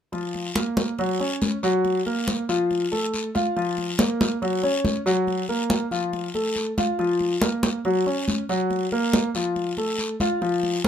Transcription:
0.12 grand piano F3 F4, high conga, long guiro
0.35 high conga
0.55 grand piano A#3 A#4, high conga, short guiro
0.77 high conga, short guiro
0.99 grand piano F#3 F#4, high conga, long guiro
1.20 grand piano C#4 C#5, high conga
1.42 high conga, short guiro
1.63 grand piano F#3 F#4, high conga, short guiro
1.85 high conga, long guiro
2.06 grand piano A#3 A#4, high conga
2.28 high conga, short guiro
2.49 grand piano F3 F4, high conga, short guiro
2.71 high conga, long guiro
2.92 grand piano A3 A4, high conga
3.14 high conga, short guiro
3.35 grand piano F4 F5, high conga, short guiro
3.56 grand piano F3 F4, high conga, long guiro
3.78 high conga
3.99 grand piano A#3 A#4, high conga, short guiro
4.21 high conga, short guiro
4.42 grand piano F#3 F#4, high conga, long guiro
4.63 grand piano C#4 C#5, high conga
4.85 high conga, short guiro
5.06 grand piano F#3 F#4, high conga, short guiro
5.27 high conga, long guiro
5.49 grand piano A#3 A#4, high conga
5.70 high conga, short guiro
5.91 grand piano F3 F4, high conga, short guiro
6.13 high conga, long guiro
6.35 grand piano A3 A4, high conga
6.56 high conga, short guiro
6.78 grand piano F4 F5, high conga, short guiro
6.99 grand piano F3 F4, high conga, long guiro
7.20 high conga
7.42 grand piano A#3 A#4, high conga, short guiro
7.63 high conga, short guiro
7.85 grand piano F#3 F#4, high conga, long guiro
8.06 grand piano C#4 C#5, high conga
8.28 high conga, short guiro
8.49 grand piano F#3 F#4, high conga, short guiro
8.70 high conga, long guiro
8.92 grand piano A#3 A#4, high conga
9.13 high conga, short guiro
9.35 grand piano F3 F4, high conga, short guiro
9.56 high conga, long guiro
9.77 grand piano A3 A4, high conga
9.98 high conga, short guiro
10.20 grand piano F4 F5, high conga, short guiro
10.42 grand piano F3 F4, high conga, long guiro
10.63 high conga
10.84 grand piano A#3, high conga, short guiro

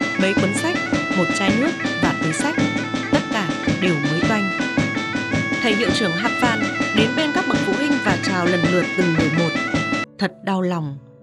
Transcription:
Already playing: bagpipes A2 E5
0.01 snare
0.10 snare
0.15 bagpipes C#5, snare
0.20 bagpipes B4
0.37 bagpipes C#5, concert bass drum, snare
0.55 bagpipes D5, snare
0.74 bagpipes E5, snare
0.86 bagpipes F#5
0.93 bagpipes E5, concert bass drum, snare
1.10 snare
1.20 snare
1.29 snare
1.48 bagpipes C#5, concert bass drum, snare
1.62 bagpipes E5
1.66 bagpipes C#5, snare
1.80 bagpipes E5
1.84 bagpipes D5, snare
2.03 bagpipes E5, concert bass drum, snare
2.12 snare
2.21 snare
2.30 bagpipes C#5 D5, snare
2.35 bagpipes C#5
2.39 bagpipes B4, snare
2.54 bagpipes C#5, concert bass drum, snare
2.59 bagpipes A4
2.76 bagpipes B4, snare
2.84 bagpipes A4
2.94 snare
3.03 bagpipes G4
3.08 bagpipes A4
3.13 concert bass drum, snare
3.31 snare
3.40 snare
3.49 snare
3.58 snare
3.64 bagpipes C#5 D5, concert bass drum, snare
3.82 bagpipes C#5 E5, snare
4.03 bagpipes D5, snare
4.22 bagpipes E5, concert bass drum, snare
4.32 snare
4.50 snare
4.59 bagpipes B4, snare
4.77 bagpipes C#5, concert bass drum, snare
4.95 bagpipes A4, snare
5.13 bagpipes B4, snare
5.31 bagpipes C#5, concert bass drum, snare
5.52 snare
5.61 snare
5.71 snare
5.83 bagpipes E5
5.87 bagpipes D5, concert bass drum, snare
6.20 bagpipes E5 F#5
6.25 snare
6.42 bagpipes F#5, concert bass drum, snare
6.53 snare
6.61 bagpipes E5, snare
6.68 bagpipes F#5, snare
6.75 bagpipes E5
6.80 snare
6.97 bagpipes B4, concert bass drum, snare
7.17 snare
7.35 snare
7.54 concert bass drum, snare
7.72 snare
7.81 snare
7.90 snare
8.05 bagpipes C#5 E5, concert bass drum, snare
8.23 bagpipes E5, snare
8.28 bagpipes C#5
8.45 bagpipes D5, snare
8.63 bagpipes E5, concert bass drum, snare
8.73 snare
8.82 bagpipes C#5, snare
8.91 snare
9.00 bagpipes B4, snare
9.15 bagpipes C#5 E5, concert bass drum, snare
9.34 bagpipes E5, snare
9.38 bagpipes D5
9.55 bagpipes E5, snare
9.68 bagpipes F#5
9.74 bagpipes E5, concert bass drum, snare
9.92 snare

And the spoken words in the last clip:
mấy cuốn sách, một chai nước và túi sách. Tất cả đều mới toanh. Thầy hiệu trưởng Hapvan đến bên các bậc phụ huynh và chào lần lượt từng người một. Thật đau lòng,